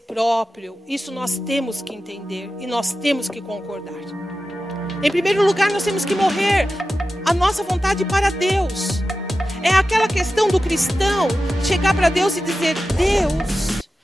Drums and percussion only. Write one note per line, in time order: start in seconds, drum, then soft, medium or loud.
0.10 kick loud
0.10 closed hi-hat medium
0.30 closed hi-hat soft
0.50 closed hi-hat medium
0.69 closed hi-hat soft
0.90 closed hi-hat medium
1.10 closed hi-hat soft
1.30 closed hi-hat medium
1.50 closed hi-hat soft
1.70 closed hi-hat medium
1.90 kick medium
1.90 closed hi-hat soft
2.10 closed hi-hat medium
2.30 closed hi-hat soft
2.50 closed hi-hat medium
2.70 closed hi-hat soft
2.90 closed hi-hat medium
3.10 closed hi-hat soft
3.30 kick loud
3.30 closed hi-hat medium
3.50 closed hi-hat soft
3.70 closed hi-hat medium
3.90 closed hi-hat soft
4.10 closed hi-hat medium
4.30 closed hi-hat soft
4.50 closed hi-hat medium
4.70 closed hi-hat soft
4.90 closed hi-hat medium
5.10 kick loud
5.10 closed hi-hat soft
5.30 closed hi-hat medium
5.50 closed hi-hat soft
5.70 closed hi-hat medium
5.90 closed hi-hat soft
6.10 snare medium
6.10 closed hi-hat medium
6.20 snare medium
6.30 snare medium
6.30 closed hi-hat soft
6.40 snare medium
6.50 kick medium
6.50 closed hi-hat medium
6.70 closed hi-hat soft
6.80 low woodblock medium
6.90 kick medium
6.90 closed hi-hat medium
7.00 low woodblock medium
7.10 closed hi-hat soft
7.30 kick medium
7.30 closed hi-hat medium
7.50 closed hi-hat soft
7.70 kick medium
7.70 closed hi-hat medium
7.90 closed hi-hat medium
8.10 kick medium
8.10 closed hi-hat medium
8.30 closed hi-hat soft
8.50 kick medium
8.50 closed hi-hat medium
8.70 closed hi-hat soft
8.90 kick medium
8.90 closed hi-hat medium
9.10 closed hi-hat medium
9.10 low woodblock medium
9.30 kick loud
9.30 closed hi-hat medium
9.40 low woodblock medium
9.50 closed hi-hat medium
9.70 kick loud
9.70 closed hi-hat medium
9.90 closed hi-hat soft
10.00 low woodblock medium
10.10 kick loud
10.10 closed hi-hat medium
10.20 low woodblock medium
10.30 closed hi-hat medium
10.50 kick loud
10.50 closed hi-hat medium
10.70 closed hi-hat medium
10.90 kick loud
10.90 closed hi-hat medium
11.10 closed hi-hat medium
11.30 kick loud
11.30 closed hi-hat medium
11.50 kick loud
11.50 closed hi-hat soft
11.70 kick loud
11.70 closed hi-hat medium
11.90 kick loud
11.90 closed hi-hat medium
12.50 snare medium
12.63 snare medium
12.76 snare loud
12.90 kick loud
12.90 closed hi-hat medium
12.90 crash loud
13.10 closed hi-hat medium
13.30 closed hi-hat medium
13.40 low woodblock medium
13.50 snare medium
13.50 closed hi-hat medium
13.70 snare loud
13.70 closed hi-hat medium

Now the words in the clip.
próprio. Isso nós temos que entender e nós temos que concordar. Em primeiro lugar, nós temos que morrer a nossa vontade para Deus. É aquela questão do cristão chegar para Deus e dizer: Deus,